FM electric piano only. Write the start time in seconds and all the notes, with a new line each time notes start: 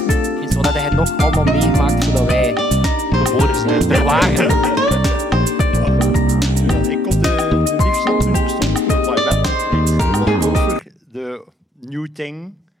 Already playing: A3 C4 D4 F4 G4
0.06 A3 C4 D4
0.12 F4
1.45 A3 C4 D4 F4
1.59 A3 C4 D4 G4
1.73 A3 C4 D4 F4
2.26 A#3 D4 D#4
2.32 G4
3.65 A#3 D4 D#4 A4
4.20 A#3 D4 D#4 G4
4.47 A#3 D4
4.51 D#4 G4
5.98 A#3 D4 D#4
6.04 G4
6.67 A#3 C4 D#4
6.72 G4
8.05 A#3 C4 D#4 G#4
8.60 A#3 C4 D#4 G4
8.86 A#3 C4 D#4
8.92 G4
10.26 A#3 C4 D#4 G4
10.39 A#3 C4 D#4 G#4
10.54 A#3 C4 D#4 G4